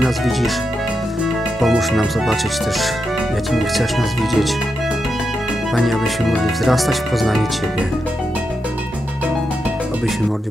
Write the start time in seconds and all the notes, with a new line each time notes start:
Already playing: C#2 G#3 G#4 E5 G#5
0.02 high conga, high timbale, claves, maracas
0.15 E4 D#5 E5 F#5 E6, high conga, high timbale, maracas
0.30 G#3 G#4 G#5, high conga, maracas
0.45 G#1 B3 B4 C#5 E5 B5, high conga, low conga, high timbale, claves, maracas
0.59 high conga, maracas
0.73 G#3 G#4 G#5, high timbale, maracas
0.77 C#5 E5
0.87 A1, high conga, high timbale, claves, maracas
1.03 E4 E5 E6, high conga, maracas
1.17 E3 E4 C#5 E5, high conga, maracas
1.31 A3 A4 C#5 E5 A5, high conga, high timbale, maracas
1.46 high conga, high timbale, claves, maracas
1.60 E2 E3 E4 E5 G#5, high conga, high timbale, maracas
1.74 high conga, maracas
1.88 C#4 C#5 E5 C#6, high conga, high timbale, claves, maracas
2.03 D2 E3 E4 E5, high conga, high timbale, maracas
2.18 F#3 F#4 F#5 A5, maracas
2.32 high conga, high timbale, claves, maracas
2.46 D4 D5 F#5 D6, high conga, high timbale, maracas
2.61 F#3 F#4 F#5, high conga, maracas
2.75 A1 A3 A4 C5 E5 A5, high conga, low conga, high timbale, claves, maracas
2.90 high conga, low conga, maracas
3.04 F#3 F#4 D5 F#5, high timbale, maracas
3.18 E1, high conga, high timbale, low timbale, claves, maracas
3.32 D#4 D#5 D#6, high conga, maracas
3.47 D#3 D#4 D#5 E5 G#5, high bongo, maracas
3.61 G#3 G#4 E5 G#5, high bongo, high conga, high timbale, maracas
3.75 high bongo, high conga, high timbale, claves, maracas
3.89 B1 D#3 D#4 D#5 G#5 B5, high conga, high timbale, maracas
4.04 high bongo, high conga, maracas
4.18 B3 B4 E5 G#5 B5, high bongo, high conga, high timbale, claves, maracas
4.33 C#2 D#3 D#4 D#5, high bongo, low bongo, high timbale, low timbale, maracas
4.47 G#3 G#4 G#5 B5, high bongo, high conga, maracas
4.61 E5 G#5, high bongo, high conga, high timbale, claves, maracas
4.76 E4 E5 G#5 E6, high bongo, high conga, high timbale, maracas
4.91 G#3 G#4 G#5, high bongo, high conga, maracas
5.04 G#1 B3 B4 G#5 B5, high conga, low conga, high timbale, claves, maracas
5.08 B5
5.19 high bongo, high conga, low conga, maracas
5.33 G#3 G#4 G#5, high bongo, high conga, high timbale, maracas
5.37 E5 G#5
5.48 A1, high bongo, low bongo, high conga, high timbale, low timbale, claves, maracas
5.62 E4 E5 G#5 B5 E6, high bongo, high conga, maracas
5.76 E3 E4 E5, high bongo, high conga, maracas
5.81 C#5 E5
5.91 A3 A4 C#5 E5 A5, high bongo, high conga, high timbale, maracas
6.06 high bongo, high conga, high timbale, claves, maracas
6.20 E2 E3 E4 E5 G#5, high conga, high timbale, maracas
6.35 C#5 F#5, high bongo, high conga, maracas
6.49 C#4 C#5 C#6, high bongo, high timbale, claves, maracas
6.62 D2 E3 E4 C#5 E5, high bongo, low bongo, high timbale, low timbale, maracas
6.77 F#3 F#4 D5 F#5, high bongo, maracas
6.92 high bongo, high conga, high timbale, claves, maracas
7.06 D4 D5 D6, high bongo, high conga, high timbale, maracas
7.20 F#3 F#4 F#5, high bongo, high conga, maracas
7.33 A1 A3 A4 A5, high conga, low conga, high timbale, claves, maracas
7.49 high bongo, high conga, low conga, maracas
7.62 F#3 F#4 F#5, high bongo, high conga, high timbale, maracas
7.78 E1, low bongo, high conga, high timbale, low timbale, claves, maracas
7.91 D#4 D#5 D#6, low bongo, low conga, maracas
8.05 D#5, cowbell, high conga, low agogo, maracas
8.18 F#3 G#3 D#4 F#5, high conga, maracas
8.35 E5, cowbell, high conga, low agogo, claves, maracas
8.49 B1 D#5, cowbell, high conga, maracas
8.64 F#3 G#3 D#4 B4, cowbell, high conga, low agogo, maracas
8.78 high conga, low agogo, claves, maracas
8.92 C#2, cowbell, low timbale, maracas
9.08 cowbell, low agogo, maracas
9.21 E3 B3 D#4 E5, cowbell, high conga, low agogo, claves, maracas
9.35 G#5, high conga, maracas
9.50 F#5, cowbell, high conga, low agogo, maracas
9.65 G#1 E5, cowbell, high conga, low conga, low agogo, claves, maracas
9.79 E3 B3 D#4 C#5, cowbell, high conga, maracas
9.94 high conga, low agogo, maracas
10.08 A1, cowbell, high conga, low timbale, low agogo, claves, maracas
10.23 cowbell, high conga, maracas